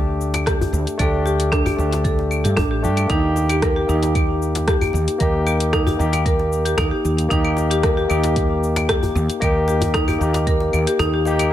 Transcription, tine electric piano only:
0.00 0.97 A3 medium
0.00 0.99 D4 medium
0.00 1.01 G4 loud
0.97 1.74 A3 medium
0.97 1.75 D4 medium
0.97 1.76 G4 medium
1.77 2.80 A3 medium
1.77 2.81 D4 medium
1.77 2.82 G4 medium
2.82 3.06 A3 medium
2.82 3.07 D4 medium
2.82 3.07 G4 medium
3.07 3.85 A#3 medium
3.07 3.86 D#4 medium
3.12 3.87 G4 medium
3.87 5.16 A#3 medium
3.87 5.17 D#4 medium
3.87 5.18 G4 medium
5.18 5.95 A#3 medium
5.18 5.96 D#4 medium
5.18 5.97 G4 medium
5.97 7.27 A#3 medium
5.97 7.28 D#4 medium
5.97 7.29 G4 medium
7.28 8.06 A#3 medium
7.28 8.07 D#4 medium
7.33 8.08 G4 loud
8.08 9.38 A#3 medium
8.08 9.39 D#4 medium
8.08 9.40 G4 medium
9.40 10.17 A#3 medium
9.40 10.18 D#4 medium
9.44 10.19 G4 loud
10.19 11.22 A#3 medium
10.19 11.24 D#4 medium
10.23 11.25 G4 medium
11.25 11.49 A#3 medium
11.25 11.49 D#4 medium
11.25 11.50 G4 loud

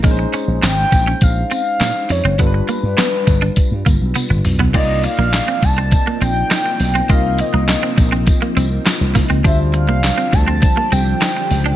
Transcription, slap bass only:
0.04 0.25 A#1 loud
0.48 0.58 A#1 medium
0.63 0.84 G#1 loud
0.92 1.13 A#1 medium
1.22 1.43 A#1 medium
1.81 1.91 A#2 medium
2.10 2.20 F2 medium
2.25 2.35 F#1 medium
2.39 2.60 G1 medium
2.83 2.94 G2 medium
3.27 3.48 G1 medium
3.71 3.82 G2 medium
3.86 3.97 G1 medium
4.01 4.11 B1 medium
4.30 4.41 G1 medium
4.45 4.55 B1 medium
4.59 4.70 B1 medium
4.74 5.06 C2 loud
5.18 5.39 A#1 medium
5.63 5.94 C2 medium
6.21 6.42 A#1 medium
6.80 7.01 B1 loud
7.10 7.41 C2 loud
7.54 7.75 C2 medium
7.98 8.29 A#1 loud
8.57 8.78 C2 medium
9.01 9.11 C2 medium
9.16 9.26 C2 loud
9.30 9.41 C#2 medium
9.45 9.89 D2 loud
9.89 10.10 C2 loud
10.33 10.64 D2 loud
10.92 11.13 C2 medium
11.51 11.72 C#2 medium

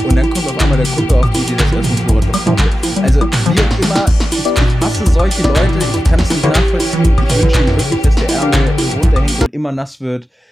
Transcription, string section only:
0.00 4.03 G4 medium
0.11 4.03 F3 medium
0.11 4.03 A#3 medium
4.07 8.00 E3 medium
4.07 6.04 D4 medium
4.07 9.46 G4 medium
6.06 8.02 C#4 medium
8.04 9.46 F3 medium
8.04 9.46 A#3 medium

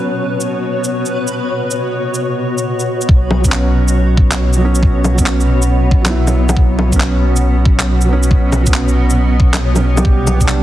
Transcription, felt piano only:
0.00 3.05 F#3 medium
0.00 3.07 B3 medium
0.00 3.09 C#4 medium
3.40 4.55 F#3 medium
3.44 4.59 B3 medium
3.44 4.61 C#4 medium
4.57 5.12 F#3 medium
4.61 5.15 B3 medium
4.65 5.17 C#4 loud
5.14 6.00 F#3 medium
5.14 6.03 B3 medium
5.22 6.04 C#4 medium
6.01 6.87 F#3 medium
6.01 6.89 B3 medium
6.09 6.91 E4 loud
6.88 8.03 F#3 medium
6.88 8.07 B3 medium
6.96 8.09 C#4 loud
8.05 8.60 F#3 medium
8.05 8.63 B3 medium
8.13 8.65 C#4 loud
8.62 9.48 F#3 medium
8.66 9.51 B3 medium
8.70 9.53 C#4 medium
9.73 9.84 F#3 medium
9.73 9.85 B3 medium
9.77 9.86 C#4 medium
9.95 10.35 G3 medium
9.95 10.37 B3 medium
9.99 10.38 G4 medium
10.36 10.62 G3 medium
10.40 10.62 B3 medium
10.40 10.62 D4 loud

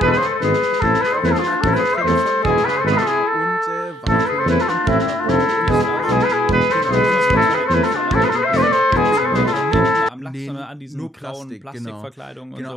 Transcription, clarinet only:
0.02 0.10 G#4 medium
0.08 0.16 F4 medium
0.15 0.27 G#4 medium
0.26 0.34 A4 medium
0.35 0.43 A4 medium
0.43 0.85 G#4 medium
0.84 1.07 E4 medium
1.06 1.19 G#4 medium
1.18 1.29 A4 medium
1.27 1.31 E4 medium
1.27 1.34 A4 medium
1.33 1.41 G#4 medium
1.40 1.49 F4 medium
1.48 1.70 D4 medium
1.68 1.79 E4 medium
1.78 2.00 G#4 medium
1.98 2.09 C5 medium
2.07 2.46 A4 medium
2.48 2.71 E4 medium
2.69 2.82 G#4 medium
2.81 2.88 A4 medium
2.91 3.04 G#4 medium
3.02 3.11 F4 medium
3.10 3.28 E4 medium
4.09 4.30 E4 medium
4.29 4.42 G#4 medium
4.40 4.48 A4 medium
4.49 4.62 E4 medium
4.60 4.70 F4 medium
4.69 4.89 D4 medium
4.88 4.98 C4 medium
4.99 5.19 C4 medium
5.17 5.31 D4 medium
5.29 5.72 E4 medium
5.72 5.82 E4 medium
5.83 6.01 E4 medium
6.00 6.14 F4 medium
6.00 6.04 G#4 soft
6.13 6.26 E4 medium
6.24 6.32 G#4 medium
6.30 6.50 E4 medium
6.52 6.72 G#4 medium
6.70 6.81 A4 medium
6.83 6.93 A4 medium
6.91 7.31 G#4 medium
7.34 7.56 E4 medium
7.54 7.63 G#4 medium
7.64 7.75 A4 medium
7.73 7.86 E4 medium
7.84 7.95 F4 medium
7.94 8.15 D4 medium
8.13 8.24 E4 medium
8.23 8.36 F4 medium
8.23 8.26 G#4 medium
8.34 8.45 G#4 medium
8.44 8.55 C5 medium
8.53 8.61 A4 medium
8.59 8.68 B4 medium
8.67 8.93 A4 medium
8.92 9.14 E4 medium
9.12 9.26 G#4 medium
9.25 9.35 A4 medium
9.33 9.44 G#4 medium
9.45 9.55 F4 medium
9.53 9.74 E4 medium
9.74 10.09 E4 medium

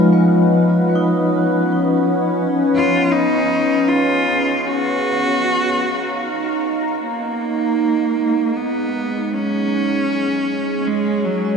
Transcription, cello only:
2.75 3.13 F4 medium
3.11 3.90 D#4 medium
3.88 4.68 F4 medium
4.67 6.60 F#4 medium
7.01 8.57 A#3 medium
8.56 9.34 B3 medium
9.33 10.88 C#4 medium
10.87 11.26 G#3 medium
11.25 11.56 F#3 medium

